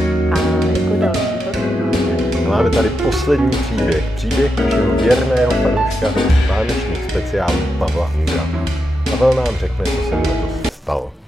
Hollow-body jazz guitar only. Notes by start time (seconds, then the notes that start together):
Already playing: F#3 F#4
1.02 E5
1.16 D#5
1.41 C#5
1.55 C5
1.81 E4
1.95 G#4
2.21 B4
2.35 C5
2.59 A4
2.75 G#4
2.99 F4
3.13 F#4
3.38 C#4
4.58 F#5
4.72 E5
4.98 D#5
5.12 C#5
5.37 D#5
5.51 E5
5.77 A5
7.48 G#3 B3 F#4 A#4
8.53 D3 F#3 C4 E4
10.11 E3 A#3 D#4 G#4
10.64 E3 A#3 D#4 G#4